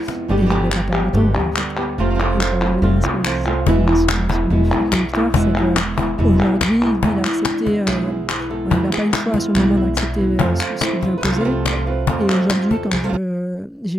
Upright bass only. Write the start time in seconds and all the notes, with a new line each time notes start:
0.29 G1
1.13 G1
1.35 D2
1.98 F1
2.82 F1
3.03 C2
3.66 E1
4.50 E1
4.72 B1
5.34 E1
6.19 E1
6.40 B1
7.03 E2
7.87 B1
8.70 E2
9.55 B1
10.39 F2
11.23 C2
12.08 F2
12.92 C2
13.12 C2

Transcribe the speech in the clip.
Et je voulais pas perdre de temps, quoi, en fait. Et pour en revenir à ce que je dis ben, sur, mon fil conducteur, c'est que aujourd'hui, lui, il a accepté il n'a pas eu le choix sur le moment d'accepter euh, ce, que j'imposais. Et aujourd'hui, quand j'ai